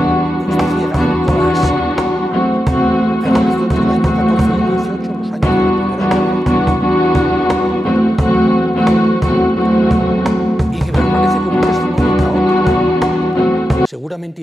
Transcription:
Already playing: string section E2 G3 B3 D4 F#4
0.11 cajon slap
0.26 cajon slap
0.45 string section E2 G3 B3 D4 F#4, cajon slap
0.59 cajon slap
0.81 cajon slap
0.93 string section E2 G3 B3 D4 F#4, cajon bass
1.16 cajon slap
1.28 string section E2 G3 B3 D4 F#4, cajon bass
1.50 cajon slap
1.63 cajon bass
1.84 cajon slap
1.98 cajon slap
2.18 cajon slap
2.31 string section E2 F#3 A3 C4 F#4, cajon slap
2.53 cajon slap
2.65 string section E2 F#3 A3 C4 F#4, cajon bass
2.88 cajon slap
3.02 cajon slap
3.22 string section E2 F#3 A3 C4 F#4, cajon slap
3.35 cajon slap
3.69 string section E2 F#3 A3 C4 F#4, cajon bass
3.92 cajon slap
4.03 string section E2 F#3 A3 C4 F#4, cajon bass
4.26 cajon slap
4.39 cajon bass
4.60 cajon slap
5.41 string section E2 G3 B3 D4 F#4, cajon bass
5.63 cajon slap
5.78 cajon slap
5.97 string section E2 G3 B3 D4 F#4, cajon slap
6.11 cajon slap
6.33 cajon slap
6.45 string section E2 G3 B3 D4 F#4, cajon bass
6.67 cajon bass
6.79 string section E2 G3 B3 D4 F#4, cajon slap
7.02 cajon slap
7.15 cajon bass
7.36 cajon slap
7.50 cajon slap
7.70 cajon slap
7.83 string section E2 F#3 A3 C4 F#4, cajon slap
8.05 cajon slap
8.17 string section E2 F#3 A3 C4 F#4, cajon bass
8.39 cajon slap
8.53 cajon slap
8.73 string section E2 F#3 A3 C4 F#4, cajon slap
8.87 cajon slap
9.09 cajon slap
9.21 string section E2 F#3 A3 C4 F#4, cajon bass
9.43 cajon slap
9.55 string section E2 F#3 A3 C4 F#4, cajon slap
9.78 cajon slap
9.91 cajon bass
10.11 cajon slap
10.26 cajon slap
10.46 cajon slap
10.59 cajon bass
10.81 cajon bass
10.93 string section E2 G3 B3 D4 F#4, cajon bass
11.15 cajon slap
11.29 cajon slap
11.49 string section E2 G3 B3 D4 F#4, cajon slap
11.63 cajon slap
11.85 cajon slap
11.97 string section E2 G3 B3 D4 F#4, cajon bass
12.19 cajon bass
12.31 string section E2 G3 B3 D4 F#4, cajon slap
12.54 cajon slap
12.67 cajon bass
12.87 cajon slap
13.02 cajon slap
13.22 cajon slap
13.34 string section E2 F#3 A3 C4 F#4, cajon slap
13.57 cajon slap
13.69 string section E2 F#3 A3 C4 F#4, cajon bass

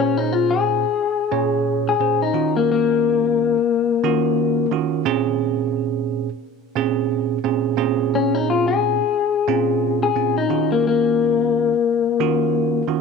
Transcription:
Already playing: tine electric piano A#2 C#4 G#4 C5
0.00 clean electric guitar C#4
0.17 clean electric guitar D#4
0.33 clean electric guitar F4
0.51 clean electric guitar G#4
1.32 tine electric piano A#2 C#4 G#4 C#5
1.89 clean electric guitar G#4
2.00 tine electric piano A#2 C#4 G#4 C5
2.22 clean electric guitar D#4
2.34 tine electric piano D#3 C#4 F4 F#4
2.57 clean electric guitar A#3
2.72 clean electric guitar A#3
4.04 tine electric piano D#3 C#4 F4 F#4
4.71 tine electric piano D#3 C#4 F4 F#4
5.05 tine electric piano A#2 C4 C#4 G#4
6.76 tine electric piano A#2 C4 C#4 G#4
7.44 tine electric piano A#2 C4 C#4 G#4
7.77 tine electric piano A#2 C4 C#4 G#4
8.15 clean electric guitar C#4
8.35 clean electric guitar D#4
8.50 clean electric guitar F4
8.68 clean electric guitar G#4
9.47 tine electric piano A#2 C4 C#4 F4
10.03 clean electric guitar G#4
10.16 tine electric piano A#2 C4 C#4 F4
10.38 clean electric guitar D#4
10.50 tine electric piano D#3 C#4 F4 F#4
10.72 clean electric guitar A#3
10.87 clean electric guitar A#3
12.20 tine electric piano D#3 C#4 F4 F#4
12.87 tine electric piano D#3 C#4 F4 F#4

